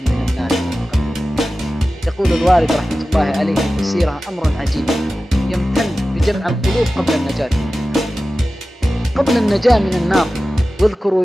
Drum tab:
CC |------------------------------|x-----------------------------|------------------------------|x-----------------------------|
RD |x--x--x--x--x--x--x--x--x--x--|---x--x--x--x--x--x--x--x--x--|x--x--x--x--x--x--x--x--------|x--x--x--x--x--x--x--x--x--x--|
SD |------o-----------o--o--------|------o-----------o-----------|---o--o-----o-----o-----o-----|------o--o--o--o--o-----------|
T2 |------------------------------|------------------------------|--------------------------o---|------------------------------|
FT |------------------------------|------------------------------|----------------------------o-|------------------------------|
BD |o--o--------o-----------o--o--|o--o--------o-----------o-----|o--o--------o-----------o-----|o--o--------o-----------o-----|

CC |------------------------------|
RD |x--x--x--x--x--x--x--x--x--x--|
SD |------o--o-----o--o-----------|
T2 |------------------------------|
FT |------------------------------|
BD |o--o--------o-----------o--o--|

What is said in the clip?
من النار فأنقذكم. يقول الوالد رحمة الله عليه في تفسيرها أمر عجيب. يمتن بجمع القلوب قبل النجاة من النار. قبل النجاة من النار. واذكروا